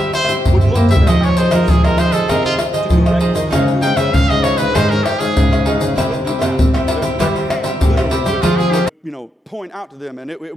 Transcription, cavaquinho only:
0.00 G4 C5 E5
0.12 muted cavaquinho stroke
0.28 G4 C5 E5
0.61 G4 C5 E5
0.74 E4 G4 C5 E5
0.89 G4 C5 E5
1.07 F4 G#4 C5 D#5
1.23 muted cavaquinho stroke
1.37 F4 G#4 C5 D#5
1.51 G#4 C5 D#5
1.84 G#4 C5 D#5
1.97 F4 G#4 C5 D#5
2.12 G#4 C5 D#5
2.28 F4 G#4 C5 D#5
2.44 G#4 C5 D#5
2.58 muted cavaquinho stroke
2.73 G#4 C5 D#5
3.05 G#4 C5 D#5
3.19 F4 G#4 C5 D#5
3.33 G#4 C5 D#5
3.50 D#4 G#4 C#5 F5
3.67 muted cavaquinho stroke
3.82 D#4 G#4 C#5 F5
3.97 G#4 C#5 F5
4.28 G#4 C#5 F5
4.42 D#4 G#4 C#5 F5
4.58 G#4 C#5 F5
4.75 D#4 G#4 C#5 F5
4.90 G#4 C#5 F5
5.03 muted cavaquinho stroke
5.18 G#4 C#5 F5
5.51 G#4 C#5 F5
5.65 D#4 G#4 C#5 F5
5.80 G#4 C#5 F5
5.95 E4 G4 C5 E5
6.12 muted cavaquinho stroke
6.25 E4 G4 C5 E5
6.39 G4 C5 E5
6.73 G4 C5 E5
6.87 E4 G4 C5 E5
7.02 G4 C5 E5
7.19 E4 G4 C5 E5
7.35 G4 C5 E5
7.50 muted cavaquinho stroke
7.63 G4 C5 E5
7.96 G4 C5 E5
8.10 E4 G4 C5 E5
8.26 G4 C5 E5
8.42 F4 G#4 C5 F5
8.58 muted cavaquinho stroke
8.71 F4 G#4 C5 F5

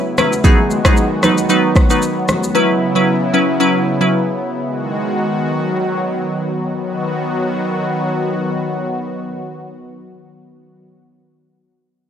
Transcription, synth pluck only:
0.18 F#3 C#4 E4 B4
0.44 F#3 B3 D#4 G#4
0.85 F#3 B3 D#4 G#4
1.23 F#3 B3 D#4 B4
1.49 F#3 B3 D#4 B4
1.90 F#3 B3 D#4 B4
2.55 F#3 C#4 E4 B4
2.95 F#3 C#4 E4 B4
3.34 F#3 C#4 E4 B4
3.60 F#3 C#4 E4 B4
4.01 F#3 C#4 E4 B4

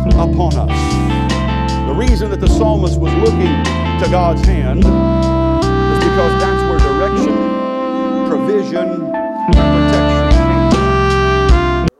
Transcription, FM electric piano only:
Already playing: E4 E5 C6
0.06 F3 A3
0.11 C3 D4
0.16 E4
2.42 E3 A3
2.49 D4 E4 F4
4.78 G3 A3
4.83 C4 D4
4.88 E4
7.12 G3 A3
7.18 C4 D4
7.23 D#4
7.29 E4
8.76 E5
9.14 A5
9.48 F3 A3
9.53 C4 D4
9.58 E5
11.84 E3

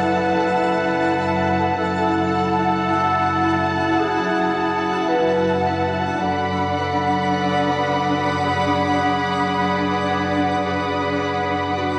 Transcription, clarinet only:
Already playing: B4
1.78 A4
4.00 G#4
5.08 B4
6.20 A4
8.44 G#4
10.67 G#4
11.78 F#4

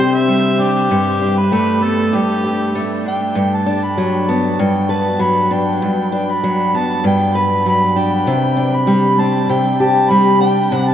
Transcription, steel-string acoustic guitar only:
Already playing: C3 G3 C4 D4 G4
0.28 G3
0.59 D4
0.91 G2
1.21 D4
1.52 A3
1.81 B3
2.13 G2
2.44 G4
2.75 A3
3.05 D4
3.35 G2
3.66 D4
3.98 F#3
4.29 B3
4.59 G2
4.89 B4
5.19 F#3
5.51 D4
5.82 G2
6.12 D4
6.44 F#3
6.74 B3
7.04 G2
7.35 B4
7.66 F#3
7.96 D4
8.27 C3
8.57 D4
8.87 G3
9.19 C4
9.49 C3
9.80 G4
10.10 G3
10.40 D4
10.72 C3

